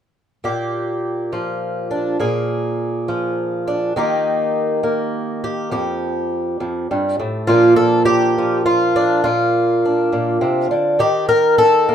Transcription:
0.44 A#2 G4
1.32 F3
1.91 D4
2.20 A#2 G#4
3.08 F3
3.68 D4
3.96 D#3 A#3 D#4 G4
4.83 A#3
5.44 G4
5.71 F2 G4
6.60 F2
6.91 G2
7.19 A2
7.47 A#2 F3 A#3 D4 F4
7.76 A4
8.05 G4
8.38 F3
8.66 F4
8.96 D4
9.24 A#2 F4
9.85 D4
10.12 A#2
10.41 C3
10.71 D3
10.99 D#3 G4
11.29 A#4
11.58 A4
11.89 A#3

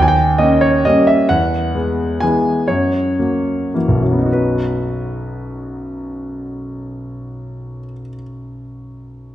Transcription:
Already playing: D#2
0.02 G#5
0.08 G5
0.38 A#3 C#4 D#5
0.61 C#5
0.85 G3 A#3 C#4 D#5
1.07 E5
1.29 E2 F#5
1.74 G#3 B3
2.20 E3 G#3 B3 G#5
2.68 F#2 C#5
3.19 F#3 A#3
3.74 E3 F#3 A#3
3.88 B1
3.95 F#2
4.03 F#3
4.11 B3
4.19 D#4
4.26 F#4
4.33 B4

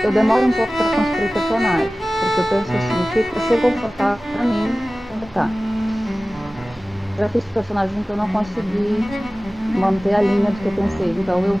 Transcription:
0.09 C4
0.29 G4
0.50 F#4
0.70 E4
0.93 D4
1.13 F#4
1.34 E4
1.57 F#4
1.77 G4
2.00 A4
2.68 B2
2.90 E4
3.12 F#4
3.33 E4
3.54 D4
3.76 B3
3.98 C4
4.20 D4
4.43 E4
4.65 C4
4.88 B3
5.11 A3
5.34 A3
6.06 G3
6.31 D3
6.55 B2
6.79 G2
8.21 F#3
8.33 G3
8.44 F#3
8.56 E3
8.65 F#3
8.78 G3
8.88 A3
9.01 B3
9.10 C#4
9.22 B3
9.32 A3
9.44 G3
9.54 A3
9.74 B3
9.86 G3
9.96 F#3
10.17 B3
10.37 A3
10.60 G3
10.81 D#2
11.02 A3
11.15 G3
11.24 F#3

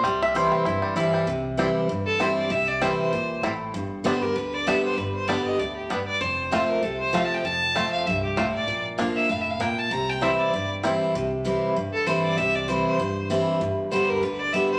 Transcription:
Already playing: C5
0.04 C2 C3 G3
0.22 E5
0.35 E3 G3 C4 E4 C5
0.52 C4
0.65 G1 G2 E4
0.82 G3
0.96 E3 G3 C4 E4
1.14 G3
1.27 C2 C3
1.57 E3 G3 C4 E4
1.89 G1 G2
2.06 A4
2.19 E3 G3 C4 E4 C5
2.37 D5
2.50 C2 C3 E5
2.67 D5
2.81 E3 G3 C4 E4 C5
2.99 C5
3.12 A#1 A#2
3.43 A1 A2 G3 C4 E4
3.74 G1 G2
4.04 D3 G3 B3 D4 G4 C5
4.22 B3 G4 A#4
4.36 D2 D3 B4
4.54 D5
4.67 D3 G3 B3 D4 G4 E5
4.84 C5
4.97 G1 G2 B4
5.15 C5
5.28 D3 G3 B3 D4 G4 D5
5.46 D#5
5.59 D2 A2 D5
5.76 G4
5.90 G2 G3 B3 D4 B4
6.07 D5
6.21 F1 F2 C5
6.52 F3 A3 C4 F4
6.69 A#4
6.82 C2 C3 A4
7.00 C5
7.13 F3 A3 C4 F4 F5
7.24 A5
7.34 G5
7.44 F1 F2 A5
7.76 F3 A3 C4 F4
7.92 F5
8.06 C2 G2 E5
8.23 G4
8.36 A2 A3 C4 F4 C5
8.54 D5
8.68 A#1 A#2
8.98 F3 A#3 D4 F4
9.16 E5
9.29 F1 A2 F5
9.40 E5
9.50 F5
9.60 A#2 A#3 D4 G5
9.78 A5
9.91 C2 C3 A#5
10.09 G5
10.21 E3 G3 C4 E4 E5
10.40 D5
10.52 G1 G2
10.83 E3 G3 C4 E4
11.14 C2 C3
11.45 E3 G3 C4 E4
11.76 G2
11.93 A4
12.06 E3 G3 C4 E4 C5
12.24 D5
12.37 C2 C3 E5
12.54 D5
12.68 E3 G3 C4 E4 C5
12.86 C5
12.99 G2
13.30 E3 G3 C4 E4
13.61 G1 G2
13.91 D3 G3 B3 G4 C5
14.09 A#4
14.22 D2 D3 B4
14.39 D5
14.52 D3 G3 B3 G4 E5
14.71 C5

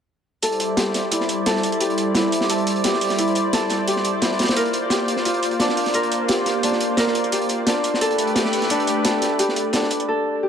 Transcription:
0.42 G3 E4 A4 C5 D5, closed hi-hat
0.52 closed hi-hat
0.60 closed hi-hat
0.77 G4, snare, closed hi-hat
0.94 snare, closed hi-hat
1.11 E4, closed hi-hat
1.21 snare
1.29 closed hi-hat
1.46 A4, snare, closed hi-hat
1.56 snare
1.63 closed hi-hat
1.72 closed hi-hat
1.80 G4, closed hi-hat
1.90 closed hi-hat
1.98 closed hi-hat
2.15 E4, snare, closed hi-hat
2.32 closed hi-hat
2.41 snare
2.50 A4, closed hi-hat
2.58 closed hi-hat
2.67 closed hi-hat
2.76 closed hi-hat
2.84 G4, snare, closed hi-hat
2.93 snare
3.01 closed hi-hat, open hi-hat
3.10 snare, closed hi-hat
3.19 E4, closed hi-hat
3.28 closed hi-hat
3.35 closed hi-hat
3.53 A4, snare, closed hi-hat
3.70 snare, closed hi-hat
3.88 G4, closed hi-hat
3.96 snare
4.04 closed hi-hat
4.22 E4, snare, closed hi-hat
4.31 snare
4.39 A#3 F4, snare, closed hi-hat
4.43 snare, closed hi-hat
4.48 snare, closed hi-hat
4.56 A#4, closed hi-hat
4.65 closed hi-hat
4.73 closed hi-hat
4.90 G4, snare, closed hi-hat
5.08 closed hi-hat
5.16 snare
5.25 F4, closed hi-hat
5.34 closed hi-hat
5.43 closed hi-hat
5.51 closed hi-hat
5.60 D4, snare, closed hi-hat
5.69 snare
5.77 closed hi-hat, open hi-hat
5.86 snare, closed hi-hat
5.94 A#4, closed hi-hat
6.03 closed hi-hat
6.12 closed hi-hat
6.28 G4, snare, closed hi-hat
6.46 snare, closed hi-hat
6.63 D4, closed hi-hat
6.72 snare
6.81 closed hi-hat
6.97 A#4, snare, closed hi-hat
7.07 snare
7.15 closed hi-hat
7.24 closed hi-hat
7.32 G4, closed hi-hat
7.41 closed hi-hat
7.49 closed hi-hat
7.67 D4, snare, closed hi-hat
7.84 closed hi-hat
7.94 snare
8.01 A3 G4 A4 B4, closed hi-hat
8.11 closed hi-hat
8.18 closed hi-hat
8.27 closed hi-hat
8.36 G4, snare, closed hi-hat
8.45 snare
8.53 closed hi-hat, open hi-hat
8.62 snare, closed hi-hat
8.70 D4, closed hi-hat
8.80 closed hi-hat
8.87 closed hi-hat
9.05 A4, snare, closed hi-hat
9.22 snare, closed hi-hat
9.39 G4, closed hi-hat
9.49 snare
9.56 closed hi-hat
9.73 D4, snare, closed hi-hat
9.83 snare
9.91 closed hi-hat
10.00 closed hi-hat
10.08 A4
10.43 G4

